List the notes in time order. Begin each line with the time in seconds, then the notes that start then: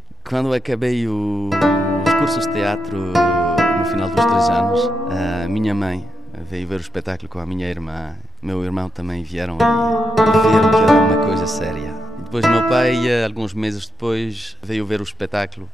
1.52 E4
1.61 D4
2.06 E4
3.15 F4
3.58 E4
4.17 A#3
4.66 B3
4.84 C4
5.03 C#4
5.21 D4
9.60 A#3
9.92 A3
10.17 A3
10.26 A3
10.34 A3
10.44 A3
10.53 A3
10.63 A3
10.72 A3
10.88 D4
12.43 E4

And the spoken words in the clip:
quando acabei os cursos de teatro no final dos três anos, a minha mãe veio ver o espetáculo com a minha irmã. Meu irmão também vieram e viram que era uma coisa séria. Depois meu pai, alguns meses depois, veio ver o espetáculo.